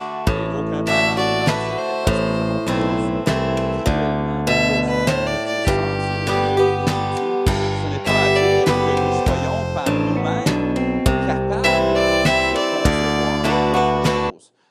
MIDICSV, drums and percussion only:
0, 0, Header, 1, 2, 480
1, 0, Start_track
1, 0, Key_signature, 1, "major"
1, 0, Tempo, 598802
1, 220, Time_signature, 3, 2, 24, 8
1, 11466, End_track
2, 0, Start_track
2, 0, Title_t, "Drums"
2, 216, Note_on_c, 9, 51, 51
2, 217, Note_on_c, 9, 36, 97
2, 296, Note_off_c, 9, 51, 0
2, 297, Note_off_c, 9, 36, 0
2, 695, Note_on_c, 9, 51, 53
2, 776, Note_off_c, 9, 51, 0
2, 1179, Note_on_c, 9, 38, 69
2, 1179, Note_on_c, 9, 51, 50
2, 1259, Note_off_c, 9, 38, 0
2, 1259, Note_off_c, 9, 51, 0
2, 1658, Note_on_c, 9, 36, 93
2, 1658, Note_on_c, 9, 51, 55
2, 1738, Note_off_c, 9, 51, 0
2, 1739, Note_off_c, 9, 36, 0
2, 2144, Note_on_c, 9, 51, 57
2, 2224, Note_off_c, 9, 51, 0
2, 2621, Note_on_c, 9, 38, 63
2, 2621, Note_on_c, 9, 51, 54
2, 2702, Note_off_c, 9, 38, 0
2, 2702, Note_off_c, 9, 51, 0
2, 2863, Note_on_c, 9, 51, 53
2, 2943, Note_off_c, 9, 51, 0
2, 3101, Note_on_c, 9, 36, 93
2, 3103, Note_on_c, 9, 51, 56
2, 3181, Note_off_c, 9, 36, 0
2, 3183, Note_off_c, 9, 51, 0
2, 3585, Note_on_c, 9, 51, 50
2, 3665, Note_off_c, 9, 51, 0
2, 4066, Note_on_c, 9, 38, 65
2, 4066, Note_on_c, 9, 51, 44
2, 4146, Note_off_c, 9, 38, 0
2, 4146, Note_off_c, 9, 51, 0
2, 4544, Note_on_c, 9, 36, 90
2, 4546, Note_on_c, 9, 51, 48
2, 4624, Note_off_c, 9, 36, 0
2, 4626, Note_off_c, 9, 51, 0
2, 5024, Note_on_c, 9, 51, 57
2, 5105, Note_off_c, 9, 51, 0
2, 5504, Note_on_c, 9, 38, 70
2, 5504, Note_on_c, 9, 51, 51
2, 5585, Note_off_c, 9, 38, 0
2, 5585, Note_off_c, 9, 51, 0
2, 5745, Note_on_c, 9, 51, 56
2, 5825, Note_off_c, 9, 51, 0
2, 5983, Note_on_c, 9, 49, 86
2, 5984, Note_on_c, 9, 36, 98
2, 6063, Note_off_c, 9, 49, 0
2, 6065, Note_off_c, 9, 36, 0
2, 6469, Note_on_c, 9, 51, 61
2, 6549, Note_off_c, 9, 51, 0
2, 6946, Note_on_c, 9, 38, 73
2, 6946, Note_on_c, 9, 51, 52
2, 7026, Note_off_c, 9, 38, 0
2, 7026, Note_off_c, 9, 51, 0
2, 7189, Note_on_c, 9, 51, 55
2, 7270, Note_off_c, 9, 51, 0
2, 7424, Note_on_c, 9, 51, 55
2, 7427, Note_on_c, 9, 36, 97
2, 7504, Note_off_c, 9, 51, 0
2, 7507, Note_off_c, 9, 36, 0
2, 7905, Note_on_c, 9, 51, 55
2, 7985, Note_off_c, 9, 51, 0
2, 8385, Note_on_c, 9, 38, 69
2, 8385, Note_on_c, 9, 51, 50
2, 8465, Note_off_c, 9, 38, 0
2, 8465, Note_off_c, 9, 51, 0
2, 8624, Note_on_c, 9, 51, 51
2, 8704, Note_off_c, 9, 51, 0
2, 8865, Note_on_c, 9, 36, 109
2, 8865, Note_on_c, 9, 51, 59
2, 8945, Note_off_c, 9, 36, 0
2, 8946, Note_off_c, 9, 51, 0
2, 9344, Note_on_c, 9, 51, 56
2, 9424, Note_off_c, 9, 51, 0
2, 9819, Note_on_c, 9, 38, 72
2, 9819, Note_on_c, 9, 51, 56
2, 9900, Note_off_c, 9, 38, 0
2, 9900, Note_off_c, 9, 51, 0
2, 10064, Note_on_c, 9, 51, 56
2, 10145, Note_off_c, 9, 51, 0
2, 10300, Note_on_c, 9, 51, 58
2, 10302, Note_on_c, 9, 36, 92
2, 10381, Note_off_c, 9, 51, 0
2, 10382, Note_off_c, 9, 36, 0
2, 10782, Note_on_c, 9, 51, 57
2, 10863, Note_off_c, 9, 51, 0
2, 11261, Note_on_c, 9, 38, 72
2, 11261, Note_on_c, 9, 51, 53
2, 11341, Note_off_c, 9, 38, 0
2, 11341, Note_off_c, 9, 51, 0
2, 11466, End_track
0, 0, End_of_file